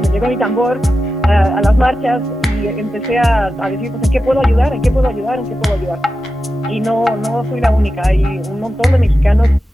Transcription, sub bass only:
X:1
M:4/4
L:1/16
Q:"Swing 16ths" 1/4=75
K:Dbmix
V:1 name="Sub bass" clef=bass
z6 E,, z B,,, z6 z | z6 D,, z A,,, z6 z | z6 D,, z A,,, z3 F,, A,,, D,,2 |]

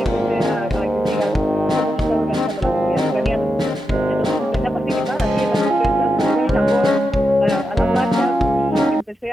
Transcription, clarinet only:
X:1
M:2/4
L:1/16
Q:"Swing" 1/4=94
K:Ab
V:1 name="Clarinet"
E,4 E,4 | C4 C3 z | C2 C A, A,2 z2 | A,2 C B, A,4 |
[K:Db] F,3 D3 C2 | A,4 A,3 z | G,3 D3 C2 |]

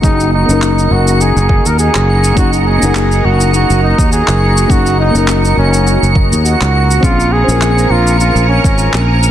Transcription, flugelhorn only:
X:1
M:4/4
L:1/16
Q:"Swing 16ths" 1/4=103
K:Gblyd
V:1 name="Flugelhorn"
E2 E4 G2 A3 B A4 | G2 A4 G2 G2 E2 A4 | G2 E2 E2 D4 z2 G4 | F2 A4 F2 F2 D4 z2 |]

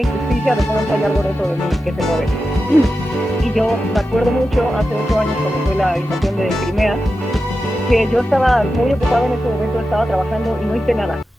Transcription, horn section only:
X:1
M:4/4
L:1/16
Q:"Swing 16ths" 1/4=107
K:D
V:1 name="Horn section"
z4 z [F,DA] z4 z [F,DA] z2 [F,DA]2 | z16 | z4 z [F,EA] z4 z [F,EA] z2 [F,EA]2 | z16 |
[F,DA]16 |]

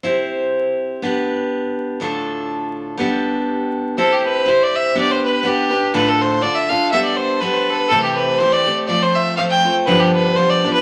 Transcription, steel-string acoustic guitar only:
X:1
M:2/4
L:1/8
Q:"Swing" 1/4=122
K:C
V:1 name="Steel-string acoustic guitar"
[CEGc]4 | [B,DGB]4 | [D,,A,,D,DFA]4 | [G,B,DGA]4 |
[CEGc]2 [CEGc]2 | [B,DGB]2 [B,DGB] [DGB] | [D,,A,,D,DFA]2 [D,DFA] [D,DFA] | [G,B,DA]2 [G,B,DA]2 |
[C,E,A,CG]2 [E,A,CG] [A,CG] | [F,A,CF]2 [F,A,CF] [A,CF] | [G,,D,F,G,B,D]2 [F,G,B,D] [F,G,B,D] |]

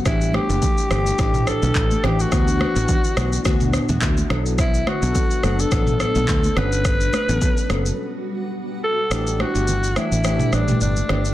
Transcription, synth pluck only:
X:1
M:4/4
L:1/16
Q:"Swing 16ths" 1/4=106
K:Amix
V:1 name="Synth pluck"
[E,A,DG]3 [E,A,DG] z2 [E,A,DG] z [E,A,DG]3 [E,A,DG] z2 [E,A,DG] z | [E,B,DF]3 [E,B,DF] z2 [E,B,DF] z [E,B,DF]3 [E,B,DF] z2 [F,B,DA] z | z3 [F,B,DA] z2 [F,B,DA] z [F,B,DA]3 [F,B,DA] z2 [F,B,CA] z | z3 [F,B,CA] z2 [F,B,CA] z8 z |
[E,A,DG]3 [E,A,DG] z2 [E,A,DG] z [E,A,DG]3 [E,A,DG] z2 [E,A,DG] z |]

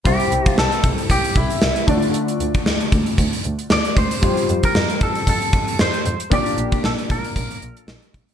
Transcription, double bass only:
X:1
M:4/4
L:1/8
Q:"Swing 16ths" 1/4=115
K:Cmix
V:1 name="Double bass" clef=bass
C,, C,, C,, C,, C,, C,, C,, D,,- | D,, D,, D,, D,, D,, D,, D,, D,, | F,, F,, F,, F,, F,, F,, F,, F,, | B,,, B,,, B,,, B,,, B,,, B,,, B,,, B,,, |]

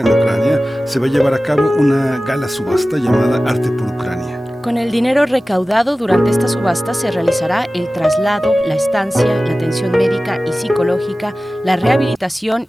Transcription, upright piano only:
X:1
M:4/4
L:1/8
Q:"Swing 16ths" 1/4=79
K:Bbphr
V:1 name="Upright piano"
[B,,B,DAB]8 | [=B,,=B,^D^G_d]8 | [B,,B,DAB]8 | [=B,,=B,^D^G_d]6- [B,,B,^DG_d] [B,,B,^DG_d] |]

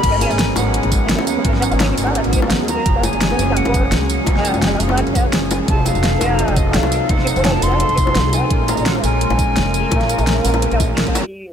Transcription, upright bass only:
X:1
M:4/4
L:1/16
Q:1/4=170
K:G#dor
V:1 name="Upright bass" clef=bass
G,,,3 G,,,3 G,,,3 G,,,3 D,,3 z | G,,,3 G,,,3 G,,,3 G,,,3 D,,3 z | F,,,3 F,,,3 F,,,3 F,,,3 C,,3 z | F,,,3 F,,,3 F,,,3 F,,,3 F,,,3 z |
=F,,,3 F,,,3 F,,,3 F,,,3 =C,,3 z | =F,,,3 F,,,3 F,,,3 F,,,3 =C,,3 z | A,,,3 A,,,3 A,,,3 A,,,3 E,,,3 z | A,,,3 A,,,3 A,,,3 A,,,3 A,,, z3 |]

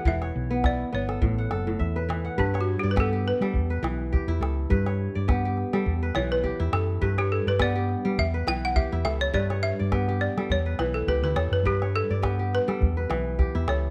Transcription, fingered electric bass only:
X:1
M:4/4
L:1/16
Q:"Swing 16ths" 1/4=104
K:Glyd
V:1 name="Fingered electric bass" clef=bass
E,,,2 B,,,4 G,,,2 A,,,2 F,,,2 E,,4 | G,,3 G,,4 G, E,,2 B,,,3 E,, C,,2 | G,,3 G,,4 G, E,,2 B,,,3 E,, F,,2 | G,,3 G,,4 G, E,,2 B,,,3 E,, C,,2 |
G,,3 G,,4 G, E,,2 B,,,2 C,, D,, E,, F,, | G,,3 G,,4 G, E,,2 B,,,3 E,, C,,2 |]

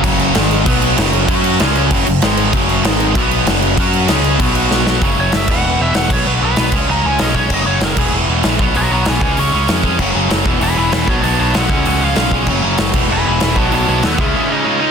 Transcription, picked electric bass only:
X:1
M:4/4
L:1/8
Q:1/4=193
K:B
V:1 name="Picked electric bass" clef=bass
F,,,2 G,,,2 B,,,2 F,,,2 | F,,2 C,,2 F,,, F,,, G,,,2 | F,,,2 G,,,2 B,,,2 F,,,2 | F,,2 C,,2 B,,,4 |
F,,, F,,, F,,, E,,, E,,, E,,, E,,, B,,, | B,,, B,,, B,,, C,, C,, C,, B,,,2 | F,,, F,,, F,,, E,,, E,,, E,,, A,,, B,,, | B,,, B,,, B,,, C,, C,, C,, ^E,,2 |
F,,, F,,, F,,, E,,, E,,, E,,, E,,, B,,, | B,,, B,,, z C,, C,, C,, B,,,2 | F,,, F,,, F,,, E,,, E,,, E,,, E,,, B,,, | B,,, B,,, D,, C,, z4 |]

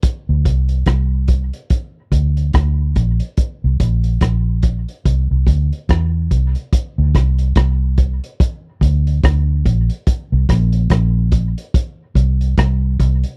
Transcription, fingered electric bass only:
X:1
M:4/4
L:1/16
Q:"Swing 16ths" 1/4=72
K:Bblyd
V:1 name="Fingered electric bass" clef=bass
z D,, C,,2 C,,3 z3 D,,2 D,,2 B,,, z | z C,, B,,,2 B,,,3 z C,, C,, D,, z E,,2 C,, z | z D,, C,,2 C,,3 z3 D,,2 D,,2 B,,, z | z C,, B,,,2 B,,,3 z3 C,,2 C,,2 C,, z |]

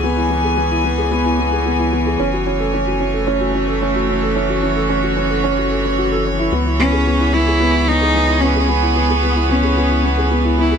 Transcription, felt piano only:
X:1
M:4/4
L:1/16
Q:1/4=111
K:C#m
V:1 name="Felt piano"
B, E B, G B, E B, G B, E B, G B, E B, G | C F C A C F C A C F C A C F C A | C F C A C F C A C F A C F A c E | B, E B, G B, E B, G B, E B, G B, E B, G |
B, E B, G B, E B, G B, E B, G B, E B, G |]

